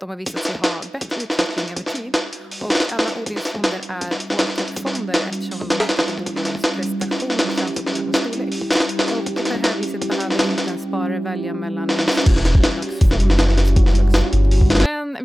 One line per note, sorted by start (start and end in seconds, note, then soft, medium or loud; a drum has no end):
0.26 12.23 G3 medium
0.26 12.23 C#4 medium
0.26 12.23 E4 medium
0.26 6.25 F#4 medium
0.26 kick loud
0.26 closed hi-hat medium
0.36 snare soft
0.45 snare soft
0.45 closed hi-hat medium
0.55 kick medium
0.64 snare loud
0.64 closed hi-hat medium
0.82 closed hi-hat medium
1.01 kick loud
1.01 closed hi-hat medium
1.11 snare soft
1.20 closed hi-hat medium
1.30 snare soft
1.39 snare loud
1.39 closed hi-hat medium
1.49 snare soft
1.58 snare soft
1.58 closed hi-hat medium
1.68 closed hi-hat soft
1.76 kick loud
1.76 closed hi-hat medium
1.86 snare soft
1.95 closed hi-hat medium
2.14 snare loud
2.14 closed hi-hat medium
2.33 closed hi-hat medium
2.51 open hi-hat medium
2.61 kick medium
2.70 snare medium
2.70 closed hi-hat medium
2.75 snare medium
2.75 closed hi-hat medium
2.80 snare medium
2.80 closed hi-hat medium
2.89 closed hi-hat medium
2.99 snare loud
3.08 snare soft
3.08 closed hi-hat medium
3.26 kick loud
3.26 closed hi-hat medium
3.36 snare soft
3.45 snare soft
3.45 closed hi-hat medium
3.55 kick medium
3.64 snare loud
3.64 closed hi-hat medium
3.83 closed hi-hat medium
4.01 kick loud
4.01 closed hi-hat medium
4.11 snare soft
4.20 closed hi-hat medium
4.30 snare soft
4.39 snare loud
4.39 closed hi-hat medium
4.49 snare soft
4.58 snare medium
4.58 closed hi-hat medium
4.68 closed hi-hat soft
4.76 kick loud
4.76 closed hi-hat medium
4.86 snare soft
4.95 closed hi-hat medium
5.14 snare loud
5.14 closed hi-hat medium
5.33 closed hi-hat medium
5.51 open hi-hat medium
5.61 kick medium
5.70 snare medium
5.70 closed hi-hat medium
5.80 snare medium
5.80 closed hi-hat medium
5.89 snare medium
5.89 closed hi-hat medium
5.99 snare loud
6.08 snare soft
6.08 closed hi-hat medium
6.18 kick medium
6.26 12.24 G4 medium
6.26 kick loud
6.26 closed hi-hat medium
6.36 snare soft
6.45 snare soft
6.45 closed hi-hat medium
6.55 kick medium
6.64 snare loud
6.64 closed hi-hat medium
6.83 closed hi-hat medium
7.01 kick loud
7.01 closed hi-hat medium
7.11 snare soft
7.20 closed hi-hat medium
7.30 snare medium
7.39 snare loud
7.39 closed hi-hat medium
7.49 snare soft
7.57 snare medium
7.57 closed hi-hat medium
7.67 closed hi-hat soft
7.76 kick loud
7.76 closed hi-hat medium
7.86 snare soft
7.95 closed hi-hat medium
8.14 snare loud
8.14 closed hi-hat medium
8.33 closed hi-hat medium
8.52 open hi-hat medium
8.61 kick medium
8.71 snare medium
8.71 closed hi-hat medium
8.75 snare medium
8.75 closed hi-hat medium
8.80 snare medium
8.80 closed hi-hat medium
8.89 closed hi-hat medium
8.99 snare loud
9.08 snare soft
9.08 closed hi-hat medium
9.26 kick loud
9.26 closed hi-hat medium
9.36 snare soft
9.45 snare soft
9.45 closed hi-hat medium
9.55 kick medium
9.64 snare loud
9.64 closed hi-hat medium
9.83 closed hi-hat medium
10.02 kick loud
10.02 closed hi-hat medium
10.11 snare soft
10.20 closed hi-hat medium
10.30 snare medium
10.39 snare loud
10.39 closed hi-hat medium
10.49 snare soft
10.58 snare medium
10.58 closed hi-hat medium
10.68 closed hi-hat soft
11.89 snare medium
11.99 snare medium
12.08 snare medium
12.17 snare medium
12.26 12.63 E1 loud
12.26 14.86 G3 medium
12.26 14.86 C#4 medium
12.26 14.86 E4 medium
12.26 14.86 F#4 medium
12.26 kick loud
12.26 closed hi-hat medium
12.26 crash medium
12.36 snare soft
12.45 snare soft
12.45 closed hi-hat medium
12.55 kick medium
12.64 snare loud
12.64 closed hi-hat medium
12.82 closed hi-hat medium
13.01 13.22 E1 medium
13.01 kick loud
13.01 closed hi-hat medium
13.11 snare soft
13.20 14.22 F#1 loud
13.20 closed hi-hat medium
13.30 snare medium
13.39 snare loud
13.39 closed hi-hat medium
13.49 snare soft
13.58 snare medium
13.58 closed hi-hat medium
13.67 closed hi-hat soft
13.76 kick loud
13.76 closed hi-hat medium
13.86 snare soft
13.95 closed hi-hat medium
14.14 snare loud
14.14 closed hi-hat medium
14.33 14.86 G1 medium
14.33 closed hi-hat medium
14.51 open hi-hat medium
14.61 kick medium
14.70 snare medium
14.70 closed hi-hat medium
14.75 snare medium
14.75 closed hi-hat medium
14.80 snare loud
14.80 closed hi-hat medium